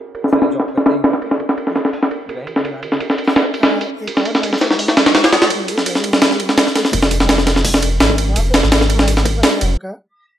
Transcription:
0.15 ride
0.24 snare
0.33 snare, ride
0.42 snare, ride
0.50 ride
0.59 snare
0.68 open hi-hat
0.77 snare
0.86 snare, ride
1.04 snare, ride
1.13 snare
1.22 ride
1.31 snare
1.40 ride
1.49 snare
1.58 ride
1.67 snare
1.76 snare, ride
1.85 snare
1.93 open hi-hat
2.03 snare
2.11 ride
2.29 ride
2.47 ride
2.56 snare
2.65 ride
2.83 ride
2.92 snare
3.00 ride
3.10 snare
3.18 ride
3.27 snare
3.36 snare, ride
3.54 ride
3.63 snare, ride
3.81 ride
4.07 ride
4.17 snare
4.25 ride
4.35 snare
4.43 ride
4.53 snare
4.61 snare, ride
4.70 snare
4.79 open hi-hat
4.88 snare
4.97 snare, ride
5.06 snare, ride
5.15 snare, ride
5.24 snare, ride
5.33 snare, ride
5.42 snare, ride
5.50 ride
5.68 ride
5.78 snare
5.86 ride
5.95 snare
6.04 ride
6.13 snare
6.22 snare, ride
6.31 snare
6.40 ride
6.49 snare
6.58 snare, ride
6.67 snare
6.76 snare, ride
6.85 snare
6.93 sub bass F1, kick, ride
7.03 snare
7.11 ride
7.20 snare
7.29 snare, ride
7.38 snare
7.47 snare, ride
7.56 snare
7.65 kick, open hi-hat
7.74 snare
7.82 ride
8.00 sub bass G#1, snare, ride
8.10 kick
8.18 ride
8.36 sub bass F1, ride
8.54 snare, ride
8.63 sub bass G#1, snare
8.72 snare, ride
8.81 snare
8.90 ride
8.99 snare
9.08 ride
9.17 snare
9.25 kick, ride
9.43 snare, ride
9.61 sub bass F1, ride

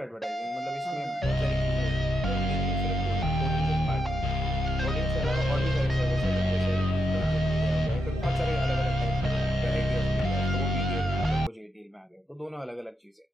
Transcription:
0.23 lead electric guitar F5
1.23 fingered electric bass C1, distorted electric guitar C2, string machine C3 C4 G4, lead electric guitar D#5
2.23 fingered electric bass F#1, distorted electric guitar F#2, lead electric guitar F5
3.23 fingered electric bass D#1, distorted electric guitar D#2, lead electric guitar G5
3.88 fingered electric bass C1, distorted electric guitar C2
4.06 lead electric guitar F5
4.23 fingered electric bass C1, distorted electric guitar C2
4.79 lead electric guitar C5
4.89 lead electric guitar D#5
5.23 fingered electric bass C1, distorted electric guitar C2, lead electric guitar C5
5.90 lead electric guitar D#5
6.23 fingered electric bass F#1, distorted electric guitar F#2
7.22 fingered electric bass D#1, distorted electric guitar D#2
7.88 fingered electric bass C1, distorted electric guitar C2
8.22 fingered electric bass C1, distorted electric guitar C2, lead electric guitar F5
9.22 fingered electric bass C1, distorted electric guitar C2, lead electric guitar D#5
10.22 fingered electric bass F#1, distorted electric guitar F#2, lead electric guitar F5
11.22 fingered electric bass D#1, distorted electric guitar D#2, lead electric guitar G5

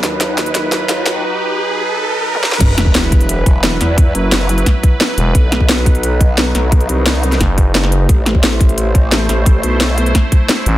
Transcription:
Already playing: analog synth pad F#3 D#4 B4, riser
0.03 wobble bass D#2, snare, closed hi-hat
0.21 snare, closed hi-hat
0.38 snare, closed hi-hat
0.46 closed hi-hat
0.55 wobble bass D#2, snare, closed hi-hat
0.72 snare, closed hi-hat
0.89 snare, closed hi-hat
1.06 snare, closed hi-hat
2.35 high tom
2.43 snare
2.52 snare
2.61 wobble bass E1, analog synth pad F#3 E4 B4, kick, closed hi-hat, crash, sub drop
2.78 snare, closed hi-hat
2.86 kick
2.95 wobble bass E1, snare, closed hi-hat
3.12 kick, closed hi-hat
3.21 closed hi-hat
3.29 closed hi-hat
3.46 kick, closed hi-hat
3.63 snare, closed hi-hat
3.81 wobble bass E2, snare, closed hi-hat
3.98 kick, closed hi-hat
4.15 wobble bass F#1, closed hi-hat
4.32 snare, closed hi-hat
4.49 closed hi-hat
4.58 closed hi-hat
4.66 kick, snare, closed hi-hat
4.83 kick, closed hi-hat
5.01 snare, closed hi-hat
5.18 fm bass E1, closed hi-hat
5.35 wobble bass B1, analog synth pad F#3 D#4, kick, closed hi-hat
5.52 snare, closed hi-hat
5.61 kick
5.69 wobble bass B1, snare, closed hi-hat
5.86 kick, closed hi-hat
5.95 closed hi-hat
6.03 closed hi-hat
6.21 kick, closed hi-hat
6.38 snare, closed hi-hat
6.55 wobble bass B1, snare, closed hi-hat
6.72 kick, closed hi-hat
6.81 closed hi-hat
6.89 wobble bass C2, closed hi-hat
7.06 snare, closed hi-hat
7.23 closed hi-hat
7.32 snare, closed hi-hat
7.41 fm bass F#1, kick, snare, closed hi-hat
7.58 kick, closed hi-hat
7.75 snare, closed hi-hat
7.84 snare
7.92 closed hi-hat
8.09 wobble bass A1, analog synth pad A3 E4 C5, kick, closed hi-hat
8.26 snare, closed hi-hat
8.35 kick
8.43 wobble bass A1, snare, closed hi-hat
8.61 kick, closed hi-hat
8.69 closed hi-hat
8.78 closed hi-hat
8.95 kick, closed hi-hat
9.12 snare, closed hi-hat
9.29 wobble bass A1, snare, closed hi-hat
9.46 kick, closed hi-hat
9.63 wobble bass B1, closed hi-hat
9.81 snare, closed hi-hat
9.98 closed hi-hat
10.06 closed hi-hat
10.15 kick, snare, closed hi-hat
10.32 kick, closed hi-hat
10.49 snare, closed hi-hat
10.66 fm bass A1, closed hi-hat

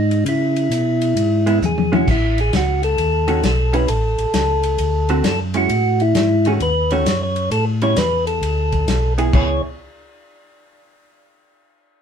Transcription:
Already playing: tonewheel organ G#2 D#4
0.11 ride
0.25 tonewheel organ C#3 E4, ride
0.56 ride
0.70 tonewheel organ B2, hi-hat pedal, ride
1.01 ride
1.16 tonewheel organ G#2, ride
1.46 hollow-body jazz guitar G#3 B3 E4, ride
1.62 tonewheel organ E2 G#4, hi-hat pedal, high tom
1.78 high tom
1.92 hollow-body jazz guitar G#3 C#4 E4, tonewheel organ F#4, high tom
2.07 tonewheel organ A1 E4, kick, crash
2.38 tonewheel organ G#4, ride
2.53 tonewheel organ C#2 F#4, snare, hi-hat pedal, ride
2.83 tonewheel organ A4, ride
2.98 tonewheel organ D#2, ride
3.28 hollow-body jazz guitar D#3 A3 C#4 F#4, ride
3.43 tonewheel organ B1 A4, snare, hi-hat pedal, ride
3.73 hollow-body jazz guitar G3 C#4 E4, tonewheel organ B4, ride
3.88 tonewheel organ A1 A4, ride
4.18 tonewheel organ A1, ride
4.33 tonewheel organ C#2, snare, hi-hat pedal, ride
4.63 ride
4.78 tonewheel organ D2, ride
5.09 hollow-body jazz guitar D3 A3 C4 F#4, ride
5.23 tonewheel organ F#2 A4, snare, hi-hat pedal, ride
5.54 hollow-body jazz guitar G#3 C#4 E4, tonewheel organ F#4, ride
5.69 tonewheel organ A2, ride
6.00 tonewheel organ E4, ride
6.15 tonewheel organ G#2, snare, hi-hat pedal, ride
6.45 hollow-body jazz guitar D#3 A3 C#4 F#4, tonewheel organ G#4, ride
6.60 tonewheel organ D#2 B4, ride
6.90 hollow-body jazz guitar D#3 A3 C#4 F#4, tonewheel organ C#5, ride
7.05 tonewheel organ F#2, snare, hi-hat pedal, ride
7.23 tonewheel organ C#5
7.36 ride
7.51 tonewheel organ A2 A4, ride
7.81 hollow-body jazz guitar G3 C#4 E4, tonewheel organ C#5, ride
7.96 tonewheel organ E2 B4, snare, hi-hat pedal, ride
8.27 tonewheel organ A4, ride
8.41 tonewheel organ D2, ride
8.72 kick, ride
8.87 tonewheel organ B1, snare, hi-hat pedal, ride
9.18 hollow-body jazz guitar B3 E4 G#4, ride
9.33 tonewheel organ C#2 C#5, hollow-body jazz guitar B3 E4 G#4, kick, china

